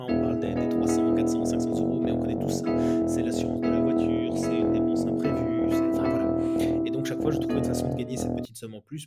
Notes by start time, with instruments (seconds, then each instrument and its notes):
0.08 tuba E1, tine electric piano B3 E4 G#4 E5
0.41 tuba E1
0.56 tine electric piano B3 E4 G#4 D#5
0.73 tuba E1
0.88 tine electric piano B3 E4 G#4 E5
1.05 tuba E1
1.38 tuba E1
1.70 tuba F#1
2.02 tuba E1
2.34 tuba F#1
2.66 tuba E1, tine electric piano B3 E4 G#4 E5
2.99 tuba E1
3.31 tuba E1
3.63 tuba E1, tine electric piano B3 E4 G#4 E5
3.95 tuba E1
4.27 tuba F#1
4.43 tine electric piano B3 E4 G#4 E5
4.60 tuba E1
4.92 tuba F#1
5.24 tuba E1, tine electric piano C4 E4 G4 E5
5.57 tuba E1
5.71 tine electric piano C4 E4 G4 E5
5.90 tuba E1
6.04 tine electric piano C4 E4 G4 E5
6.21 tuba E1
6.54 tuba E1
7.18 tuba E1
7.49 tuba E1, tine electric piano B3 F#4 A4 D#5
8.15 tuba E1